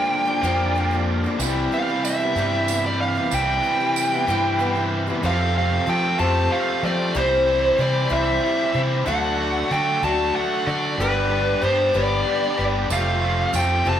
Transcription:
Already playing: overdriven electric guitar A#2 D3 A#3 D4 F4, steel-string acoustic guitar F3 A#3 D4 G4, tonewheel organ G4 A#4 D5, lead electric guitar G5
0.26 steel-string acoustic guitar F3 A#3 D4 G4
0.42 fingered electric bass F2, steel-string acoustic guitar A#2 D3 F3 A#3 D4 G4, overdriven electric guitar A#2 D3 A#3 D4 F4
0.75 steel-string acoustic guitar F3 A#3 D4 G4
0.91 steel-string acoustic guitar F3 A#3 D4 G4
1.24 steel-string acoustic guitar F3 A#3 D4 G4
1.37 fingered electric bass C2, overdriven electric guitar C3 E3 G3 C4 E4, steel-string acoustic guitar C3 G3, tonewheel organ E3 B4 C5, tambourine
1.42 steel-string acoustic guitar E4 G4
1.72 steel-string acoustic guitar G3 B3 E4 G4, lead electric guitar F5
1.88 steel-string acoustic guitar E4 G4
2.05 lead electric guitar E5, tambourine
2.20 steel-string acoustic guitar B3 E4 G4
2.34 fingered electric bass G2, steel-string acoustic guitar C3 G3, overdriven electric guitar C3 E3 G3 C4 E4, tambourine
2.38 steel-string acoustic guitar E4 G4
2.68 steel-string acoustic guitar G3 B3 E4 G4, tambourine
2.84 steel-string acoustic guitar E4 G4, lead electric guitar D5
3.01 lead electric guitar F5
3.15 steel-string acoustic guitar B3 E4 G4
3.31 fingered electric bass C2, overdriven electric guitar C3 E3 G3 C4 E4, steel-string acoustic guitar C3 G3 E4 G4, lead electric guitar G5, tambourine
3.63 steel-string acoustic guitar G3 B3 E4 G4
3.80 steel-string acoustic guitar E4 G4
3.96 tambourine
4.12 steel-string acoustic guitar B3 E4 G4, tambourine
4.26 fingered electric bass G2, steel-string acoustic guitar C3 G3 E4, overdriven electric guitar C3 E3 G3 C4 E4, tambourine
4.30 steel-string acoustic guitar G4
4.59 steel-string acoustic guitar G3 B3 E4 G4
4.75 steel-string acoustic guitar E4 G4
5.07 steel-string acoustic guitar B3 E4 G4
5.22 overdriven electric guitar F2 C3 F3 A3 C4 F4, fingered electric bass F2, steel-string acoustic guitar F3 C4 G4 A4
5.26 tonewheel organ F4 G4 A4, lead electric guitar F5
5.54 overdriven electric guitar F3 A3 C4 F4, lead electric guitar F5
5.87 overdriven electric guitar F3 A3 C4 F4, steel-string acoustic guitar F3 C4 G4 A4, fingered electric bass F3, lead electric guitar G5
6.18 fingered electric bass F2, steel-string acoustic guitar F3 C4 G4 A4, overdriven electric guitar F3 A3 C4 F4, lead electric guitar A5
6.50 overdriven electric guitar F3 A3 C4 F4, lead electric guitar F5
6.82 fingered electric bass F3, overdriven electric guitar F3 A3 C4 F4, steel-string acoustic guitar G4 A4, lead electric guitar D5
6.87 steel-string acoustic guitar C4
7.15 fingered electric bass C2, steel-string acoustic guitar C3 G3 C4 E4 C5, overdriven electric guitar C3 E3 G3 C4 E4, tonewheel organ E4 G4 C5, lead electric guitar C5
7.47 overdriven electric guitar G3 C4 E4
7.78 fingered electric bass C3, overdriven electric guitar E3 G3 C4 E4, steel-string acoustic guitar G3 C4 E4 C5, lead electric guitar D5
8.09 fingered electric bass C2, steel-string acoustic guitar C3 G3 C4 E4 C5, overdriven electric guitar G3 C4 E4, lead electric guitar E5
8.41 overdriven electric guitar E3 G3 C4 E4
8.72 fingered electric bass C3, overdriven electric guitar G3 C4 E4, steel-string acoustic guitar E4 C5
8.77 steel-string acoustic guitar C4
9.05 fingered electric bass D2, overdriven electric guitar D3 A3 D4 F#4, steel-string acoustic guitar D3 A3 D4 F#4 A4, tonewheel organ F#3 D4 A4, lead electric guitar F#5
9.37 overdriven electric guitar A3 D4 F#4
9.68 overdriven electric guitar D3 A3 D4 F#4, fingered electric bass D3, steel-string acoustic guitar A3 D4
9.72 steel-string acoustic guitar A4, lead electric guitar G5
10.01 fingered electric bass D2, steel-string acoustic guitar D3 A3 D4 F#4 A4, overdriven electric guitar A3 D4 F#4, lead electric guitar A5
10.33 overdriven electric guitar D3 A3 D4 F#4, lead electric guitar F#5
10.66 fingered electric bass D3, overdriven electric guitar A3 D4 F#4, steel-string acoustic guitar D4 F#4 A4, lead electric guitar D5
10.97 fingered electric bass G1, overdriven electric guitar G2 D3 G3 B3 D4 G4, steel-string acoustic guitar G2 D3, tonewheel organ D4 G4 D5, lead electric guitar B4
11.01 steel-string acoustic guitar G3 D4 G4 B4
11.29 overdriven electric guitar G3 B3 D4 G4
11.61 fingered electric bass G2, overdriven electric guitar G3 B3 D4 G4, steel-string acoustic guitar G3 D4 G4, lead electric guitar C5
11.93 fingered electric bass G1, steel-string acoustic guitar G2 D3 G3 D4 G4 B4, overdriven electric guitar G3 B3 D4 G4, lead electric guitar D5
12.26 overdriven electric guitar G3 B3 D4 G4
12.57 fingered electric bass G1, overdriven electric guitar G3 B3 D4 G4, steel-string acoustic guitar G3 D4 G4 B4
12.90 fingered electric bass F1, overdriven electric guitar F2 C3 F3 A3 C4 F4, steel-string acoustic guitar F3 A3 C4 F4 G4, tonewheel organ F4 G4 A4, lead electric guitar F5, tambourine
13.22 overdriven electric guitar F3 A3 C4 F4
13.53 fingered electric bass F2, overdriven electric guitar F3 A3 C4, steel-string acoustic guitar A3 C4 F4 G4, lead electric guitar G5, tambourine
13.57 overdriven electric guitar F4
13.85 fingered electric bass F1, steel-string acoustic guitar F3 A3 C4 F4 G4, overdriven electric guitar A3 C4 F4, lead electric guitar A5
13.89 overdriven electric guitar F3

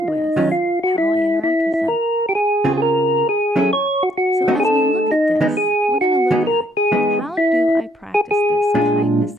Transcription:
0.08 tonewheel organ D#4
0.36 hollow-body jazz guitar D#3 F#3 C#4 F4
0.52 tonewheel organ F4
0.83 tonewheel organ F#4
0.98 tonewheel organ E4
1.44 tonewheel organ E4
1.74 tonewheel organ E4
1.88 tonewheel organ A#4
2.29 tonewheel organ G4
2.35 tonewheel organ G#4
2.64 hollow-body jazz guitar C#3 C4 F4 G#4
2.77 tonewheel organ G#4
2.82 tonewheel organ A#4
3.29 tonewheel organ G#4
3.56 hollow-body jazz guitar F#3 C#4 E4 A4, tonewheel organ G#4
3.73 tonewheel organ C#5
4.03 tonewheel organ F#4
4.17 tonewheel organ F#4
4.48 hollow-body jazz guitar A3 C4 D#4
4.60 tonewheel organ G#4
4.65 tonewheel organ A4
5.11 tonewheel organ D#4
5.41 hollow-body jazz guitar E3 G#3 B3 D#4, tonewheel organ D#4
5.57 tonewheel organ G#4
6.01 tonewheel organ F#4
6.31 hollow-body jazz guitar E3 G#3 B3 D#4
6.47 tonewheel organ A#4
6.77 tonewheel organ G#4
6.92 hollow-body jazz guitar E3 G#3 B3 D#4
7.37 tonewheel organ E4
8.14 tonewheel organ G#4
8.31 tonewheel organ G#4
8.74 hollow-body jazz guitar A#2 G#3 D4 F4

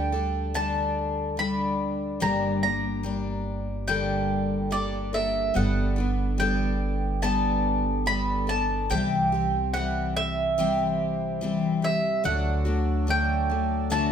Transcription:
Already playing: upright bass D2, twelve-string acoustic guitar D3 G3 D4 A4, mandolin G5
0.12 twelve-string acoustic guitar G3 D4 A4
0.54 twelve-string acoustic guitar D3 G3 D4 A4, mandolin A5
1.37 twelve-string acoustic guitar D3 G3 D4 A4, mandolin B5
2.20 upright bass G1, twelve-string acoustic guitar G2 D3 G3 A#3 D4, mandolin A#5
2.63 twelve-string acoustic guitar G3 A#3 D4, mandolin A#5
3.03 twelve-string acoustic guitar G3 A#3 D4
3.87 twelve-string acoustic guitar G2 D3 G3 A#3 D4 A4, mandolin G5
4.71 twelve-string acoustic guitar G3 A#3 D4 A4, mandolin D5
5.13 twelve-string acoustic guitar G3 A#3 D4 A4, mandolin E5
5.54 upright bass G1, twelve-string acoustic guitar G3 B3 D4 A4, mandolin F#5
5.96 twelve-string acoustic guitar B3 D4 A4
6.38 twelve-string acoustic guitar G3 B3 D4 A4, mandolin G5
7.22 twelve-string acoustic guitar G3 B3 D4 A4, mandolin A5
8.06 twelve-string acoustic guitar G3 B3 D4 A4, mandolin B5
8.47 twelve-string acoustic guitar B3 D4 A4, mandolin A5
8.90 upright bass C2, twelve-string acoustic guitar C3 E3 G3 C4 G4, mandolin G5
9.32 twelve-string acoustic guitar G3 C4 G4
9.74 twelve-string acoustic guitar E3 G3 C4 G4, mandolin F#5
10.17 mandolin E5
10.58 twelve-string acoustic guitar C3 E3 G3 C4 G4
11.41 twelve-string acoustic guitar E3 G3 C4 G4
11.82 twelve-string acoustic guitar G3 C4 G4, mandolin E5
12.24 upright bass D2, twelve-string acoustic guitar D3 A3 D4 F#4, harmonium F#3 D4 A4, mandolin F#5
12.65 twelve-string acoustic guitar A3 D4 F#4
13.07 twelve-string acoustic guitar D3 A3 D4, mandolin G5
13.50 twelve-string acoustic guitar A3 D4
13.90 twelve-string acoustic guitar D3 A3 D4 F#4, mandolin A5

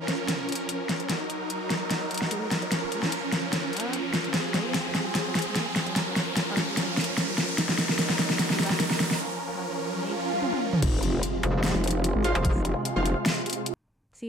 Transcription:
Already playing: supersaw synth F3 C#4 A#4, riser
0.08 snare, closed hi-hat
0.28 snare, closed hi-hat
0.49 closed hi-hat
0.52 closed hi-hat
0.55 closed hi-hat
0.69 closed hi-hat
0.89 snare, closed hi-hat
1.00 closed hi-hat
1.09 supersaw synth F#3 D#4 A#4, snare, closed hi-hat
1.30 closed hi-hat
1.50 closed hi-hat
1.70 snare, closed hi-hat
1.91 snare, closed hi-hat
2.11 closed hi-hat
2.14 closed hi-hat
2.18 closed hi-hat
2.22 snare
2.31 closed hi-hat
2.51 snare, closed hi-hat
2.62 closed hi-hat
2.72 supersaw synth F3 C#4, snare, closed hi-hat
2.92 closed hi-hat
3.03 snare
3.12 closed hi-hat
3.32 snare, closed hi-hat
3.53 snare, closed hi-hat
3.73 closed hi-hat
3.77 closed hi-hat
3.80 closed hi-hat
3.93 closed hi-hat
4.14 snare, closed hi-hat
4.24 closed hi-hat
4.34 supersaw synth C4 G#4, snare, closed hi-hat
4.54 snare, closed hi-hat
4.74 snare, closed hi-hat
4.95 snare, closed hi-hat
5.15 snare, closed hi-hat
5.35 snare, closed hi-hat
5.39 closed hi-hat
5.42 closed hi-hat
5.55 snare, closed hi-hat
5.76 snare, closed hi-hat
5.87 closed hi-hat
5.96 supersaw synth F3 C#4 A#4, snare, closed hi-hat
6.16 snare, closed hi-hat
6.37 snare, closed hi-hat
6.57 snare, closed hi-hat
6.77 snare, closed hi-hat
6.97 snare, closed hi-hat
7.01 closed hi-hat
7.04 closed hi-hat
7.18 snare, closed hi-hat
7.38 snare, closed hi-hat
7.49 closed hi-hat
7.58 supersaw synth F#3 D#4, snare, closed hi-hat
7.69 snare
7.78 snare, closed hi-hat
7.89 snare
7.99 snare, closed hi-hat
8.09 snare
8.19 snare, closed hi-hat
8.30 snare
8.39 snare, closed hi-hat
8.50 snare
8.60 snare, closed hi-hat
8.63 closed hi-hat
8.66 snare, closed hi-hat
8.80 snare, closed hi-hat
8.91 snare
9.00 snare, closed hi-hat
9.11 snare, closed hi-hat
9.20 supersaw synth F3 C#4
10.01 swell
10.42 high tom
10.53 high tom
10.73 mid tom
10.82 wobble bass F1, supersaw synth C3 G#3 F4, kick, closed hi-hat, crash, impact
11.03 closed hi-hat
11.23 closed hi-hat
11.43 wobble bass F1, closed hi-hat
11.64 snare, closed hi-hat
11.74 wobble bass F1
11.84 closed hi-hat
11.87 closed hi-hat
11.91 closed hi-hat
12.04 closed hi-hat
12.15 wobble bass G#1
12.24 synth stab F4 C5 F5, closed hi-hat
12.35 wobble bass F1, closed hi-hat
12.45 kick, closed hi-hat
12.55 wobble bass F1
12.65 closed hi-hat
12.85 closed hi-hat
12.96 wobble bass F1, synth stab F4 C5 F5
13.06 closed hi-hat
13.26 snare, closed hi-hat
13.46 closed hi-hat
13.50 closed hi-hat
13.53 closed hi-hat
13.66 closed hi-hat

